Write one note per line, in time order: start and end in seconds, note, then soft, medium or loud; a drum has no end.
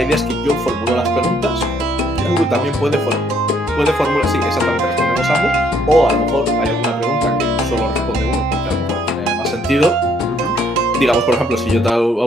0.00 0.62 A#1 loud
0.00 0.11 G#3 soft
0.00 0.11 C#4 medium
0.00 0.10 F4 medium
0.00 0.29 F4 medium
0.10 0.29 F3 medium
0.10 0.29 A#3 medium
0.10 0.29 C#4 medium
0.10 0.28 F4 medium
0.10 high bongo medium
0.10 claves medium
0.10 maracas medium
0.29 0.48 A#3 soft
0.29 0.48 C#4 soft
0.29 0.48 F4 soft
0.29 0.48 A#4 medium
0.29 high bongo soft
0.29 maracas soft
0.48 0.85 F3 medium
0.48 0.86 A#3 medium
0.48 0.86 C#4 medium
0.48 0.68 F4 medium
0.48 0.86 F4 medium
0.48 high bongo medium
0.48 maracas medium
0.68 1.20 F2 medium
0.68 0.86 C#4 medium
0.68 high bongo soft
0.68 maracas soft
0.86 1.05 A#3 medium
0.86 muted nylon-string guitar stroke medium
0.86 high bongo medium
0.86 claves medium
0.86 maracas medium
1.04 1.23 A#3 soft
1.04 1.23 C#4 soft
1.04 1.23 F4 soft
1.04 1.42 F4 medium
1.04 maracas soft
1.23 2.12 C2 loud
1.23 1.41 F3 medium
1.23 1.42 A#3 medium
1.23 1.42 C#4 medium
1.23 1.41 F4 medium
1.23 high bongo soft
1.23 low bongo medium
1.23 maracas medium
1.42 1.61 A#3 soft
1.42 1.61 C#4 soft
1.42 1.61 E4 medium
1.42 1.61 F4 soft
1.42 high bongo soft
1.42 claves medium
1.42 maracas soft
1.60 1.79 C3 medium
1.60 1.79 E3 medium
1.60 1.79 G3 medium
1.60 1.79 C4 medium
1.60 1.80 C4 medium
1.60 1.78 E4 medium
1.60 high bongo medium
1.60 maracas medium
1.80 1.98 G3 soft
1.80 1.98 C4 soft
1.80 1.98 E4 medium
1.80 2.16 E4 medium
1.80 high bongo soft
1.80 maracas soft
1.98 2.34 C3 medium
1.98 2.35 E3 medium
1.98 2.35 G3 medium
1.98 2.35 C4 medium
1.98 2.35 E4 medium
1.98 high bongo medium
1.98 claves medium
1.98 maracas medium
2.17 2.70 G2 medium
2.17 2.54 C4 medium
2.17 high bongo soft
2.17 maracas soft
2.36 muted nylon-string guitar stroke medium
2.36 high bongo medium
2.36 maracas medium
2.54 2.73 G3 soft
2.54 2.73 C4 soft
2.54 2.72 E4 soft
2.54 2.91 E4 medium
2.54 high bongo medium
2.54 claves medium
2.54 maracas soft
2.73 3.61 G#2 medium
2.73 2.91 C3 medium
2.73 2.91 E3 medium
2.73 2.92 G3 medium
2.73 2.92 C4 medium
2.73 2.92 E4 medium
2.73 maracas medium
2.92 3.11 G3 soft
2.92 3.11 C4 soft
2.92 3.10 E4 soft
2.92 3.29 G#4 medium
2.92 low bongo medium
2.92 maracas soft
3.11 3.29 D#3 medium
3.11 3.29 G#3 medium
3.11 3.29 C4 medium
3.11 3.29 D#4 medium
3.11 3.27 G#4 medium
3.11 high bongo medium
3.11 claves medium
3.11 maracas medium
3.29 3.47 C4 soft
3.29 3.48 D#4 soft
3.29 3.47 G#4 soft
3.29 3.48 C5 medium
3.29 high bongo soft
3.29 maracas soft
3.47 3.84 D#3 medium
3.47 3.84 G#3 medium
3.47 3.85 C4 medium
3.47 3.85 D#4 medium
3.47 3.67 G#4 medium
3.47 3.85 G#4 medium
3.47 3.69 G#4 medium
3.47 high bongo medium
3.47 maracas medium
3.67 4.19 D#2 medium
3.67 3.85 D#4 medium
3.67 3.88 A#4 medium
3.67 high bongo soft
3.67 maracas soft
3.85 4.04 C4 medium
3.85 4.06 G#4 medium
3.85 muted nylon-string guitar stroke medium
3.85 high bongo medium
3.85 claves medium
3.85 maracas medium
4.04 4.22 C4 soft
4.04 4.23 D#4 soft
4.04 4.22 G#4 soft
4.04 4.41 G#4 medium
4.04 4.26 C5 loud
4.04 maracas soft
4.22 5.10 F2 medium
4.22 4.41 D#3 medium
4.22 4.41 G#3 medium
4.22 4.41 C4 medium
4.22 4.41 D#4 medium
4.22 4.59 G#4 medium
4.22 4.40 G#4 medium
4.22 high bongo soft
4.22 low bongo medium
4.22 maracas medium
4.41 4.60 C4 soft
4.41 4.60 D#4 medium
4.41 4.60 F4 medium
4.41 4.59 G#4 medium
4.41 high bongo soft
4.41 claves medium
4.41 maracas soft
4.59 4.78 C3 medium
4.59 4.78 F3 medium
4.59 4.78 G#3 medium
4.59 4.78 C4 medium
4.59 4.79 C4 medium
4.59 4.78 F4 medium
4.59 4.77 A#4 medium
4.59 high bongo medium
4.59 maracas medium
4.79 4.98 G#3 soft
4.79 4.98 C4 soft
4.79 5.15 F4 medium
4.79 4.96 C5 medium
4.79 high bongo soft
4.79 maracas soft
4.97 5.34 C3 medium
4.97 5.34 F3 medium
4.97 5.34 G#3 medium
4.97 5.35 C4 medium
4.97 5.35 F4 medium
4.97 5.18 C5 loud
4.97 high bongo medium
4.97 claves medium
4.97 maracas medium
5.16 5.68 C2 loud
5.16 5.53 C4 medium
5.16 5.73 F5 loud
5.16 high bongo soft
5.16 maracas soft
5.35 muted nylon-string guitar stroke medium
5.35 high bongo medium
5.35 maracas medium
5.53 5.71 G#3 soft
5.53 5.72 C4 soft
5.53 5.71 F4 medium
5.53 5.90 F4 medium
5.53 claves medium
5.53 maracas soft
5.71 6.60 A#1 medium
5.71 5.90 C3 medium
5.71 5.90 F3 medium
5.71 5.90 G#3 medium
5.71 5.91 C4 medium
5.71 5.90 F4 medium
5.71 high bongo soft
5.71 low bongo medium
5.71 maracas medium
5.91 6.10 G#3 soft
5.91 6.10 C4 soft
5.91 6.09 F4 medium
5.91 6.27 F4 medium
5.91 high bongo soft
5.91 maracas soft
6.09 6.27 D3 medium
6.09 6.28 A#3 medium
6.09 6.28 D4 medium
6.09 6.27 F4 medium
6.09 high bongo medium
6.09 claves medium
6.09 maracas medium
6.28 6.46 A#3 soft
6.28 6.46 D4 soft
6.28 6.46 F4 soft
6.28 6.46 A#4 medium
6.28 high bongo soft
6.28 maracas soft
6.46 6.82 D3 medium
6.46 6.83 A#3 medium
6.46 6.83 D4 medium
6.46 6.65 F4 medium
6.46 6.84 F4 medium
6.46 high bongo medium
6.46 maracas medium
6.65 7.17 A#2 medium
6.65 6.84 D4 medium
6.65 high bongo soft
6.65 maracas soft
6.84 7.02 A#3 medium
6.84 muted nylon-string guitar stroke medium
6.84 high bongo medium
6.84 claves medium
6.84 maracas medium
7.03 7.21 A#3 soft
7.03 7.21 D4 soft
7.03 7.39 F4 medium
7.03 7.21 F4 soft
7.03 maracas soft
7.21 8.09 C2 loud
7.21 7.40 D3 medium
7.21 7.40 A#3 medium
7.21 7.40 D4 medium
7.21 7.38 F4 medium
7.21 high bongo soft
7.21 low bongo medium
7.21 maracas medium
7.40 7.59 A#3 soft
7.40 7.58 D4 medium
7.40 7.58 E4 medium
7.40 7.58 F4 medium
7.40 high bongo soft
7.40 claves medium
7.40 maracas soft
7.59 7.77 C3 medium
7.59 7.77 E3 medium
7.59 7.77 G3 medium
7.59 7.77 C4 medium
7.59 7.76 E4 medium
7.59 high bongo medium
7.59 maracas medium
7.77 7.96 G3 soft
7.77 7.96 C4 soft
7.77 8.14 E4 medium
7.77 7.95 E4 soft
7.77 high bongo soft
7.77 maracas soft
7.96 8.32 C3 medium
7.96 8.33 E3 medium
7.96 8.33 G3 medium
7.96 8.33 C4 medium
7.96 8.34 E4 medium
7.96 high bongo loud
7.96 claves medium
7.96 maracas medium
8.15 8.67 C2 loud
8.15 8.51 C4 medium
8.15 maracas soft
8.33 muted nylon-string guitar stroke medium
8.33 low bongo medium
8.33 maracas medium
8.52 8.70 G3 soft
8.52 8.71 C4 soft
8.52 8.88 E4 medium
8.52 8.70 E4 soft
8.52 low bongo medium
8.52 claves medium
8.52 maracas soft
8.70 9.58 F2 medium
8.70 8.88 C3 medium
8.70 8.89 E3 medium
8.70 8.89 G3 medium
8.70 8.89 C4 medium
8.70 8.87 E4 medium
8.70 low bongo medium
8.70 maracas medium
8.89 9.08 G3 soft
8.89 9.08 C4 soft
8.89 9.07 E4 medium
8.89 9.07 G#4 medium
8.89 low bongo medium
8.89 maracas soft
9.07 9.26 C3 medium
9.07 9.26 F3 medium
9.07 9.26 G#3 medium
9.07 9.26 C4 medium
9.07 9.24 F4 medium
9.07 high bongo medium
9.07 claves medium
9.07 maracas medium
9.26 9.44 G#3 soft
9.26 9.45 C4 soft
9.26 9.44 F4 medium
9.26 9.45 G#5 loud
9.26 high bongo soft
9.26 maracas soft
9.44 9.81 C3 medium
9.44 9.82 F3 medium
9.44 9.82 G#3 medium
9.44 9.82 C4 medium
9.44 9.83 F4 medium
9.44 9.64 G5 medium
9.44 high bongo medium
9.44 maracas medium
9.64 10.16 F2 medium
9.64 9.82 E5 medium
9.64 high bongo soft
9.64 maracas soft
9.83 10.35 F5 medium
9.83 muted nylon-string guitar stroke medium
9.83 high bongo medium
9.83 claves medium
9.83 maracas medium
10.02 10.21 G#3 soft
10.02 10.20 C4 soft
10.02 10.20 F4 medium
10.02 maracas soft
10.19 11.07 A#1 medium
10.19 10.38 C3 medium
10.19 10.39 F3 medium
10.19 10.39 G#3 medium
10.19 10.39 C4 medium
10.19 10.38 F4 medium
10.19 high bongo soft
10.19 low bongo medium
10.19 maracas medium
10.39 10.58 G#3 soft
10.39 10.58 C4 medium
10.39 10.57 F4 medium
10.39 10.57 C5 medium
10.39 high bongo soft
10.39 claves medium
10.39 maracas soft
10.57 10.75 F3 medium
10.57 10.76 A#3 medium
10.57 10.76 C#4 medium
10.57 10.74 F4 medium
10.57 10.75 A#4 medium
10.57 high bongo medium
10.57 maracas medium
10.75 10.94 A#3 soft
10.75 10.94 C#4 soft
10.75 10.94 F4 soft
10.75 10.94 C5 loud
10.75 high bongo soft
10.75 maracas soft
10.94 11.31 F3 medium
10.94 11.31 A#3 medium
10.94 11.31 C#4 medium
10.94 11.32 F4 medium
10.94 11.12 C#5 medium
10.94 high bongo medium
10.94 claves medium
10.94 maracas medium
11.13 11.65 F2 medium
11.13 11.31 D5 loud
11.13 high bongo soft
11.13 maracas soft
11.32 11.84 C#5 medium
11.32 muted nylon-string guitar stroke medium
11.32 high bongo medium
11.32 maracas medium
11.50 11.68 A#3 soft
11.50 11.69 C#4 soft
11.50 11.68 F4 soft
11.50 claves medium
11.50 maracas soft
11.69 11.90 G2 medium
11.69 11.87 F3 medium
11.69 11.87 A#3 medium
11.69 11.88 C#4 medium
11.69 11.86 F4 medium
11.69 high bongo soft
11.69 low bongo medium
11.69 maracas medium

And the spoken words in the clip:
idea es que yo formulo las preguntas. Kuru también puede, puede formular, sí, exactamente, respondemos ambos, o a lo mejor hay alguna pregunta que solo responde uno porque a lo mejor tiene más sentido. Digamos, por ejemplo, si yo te hago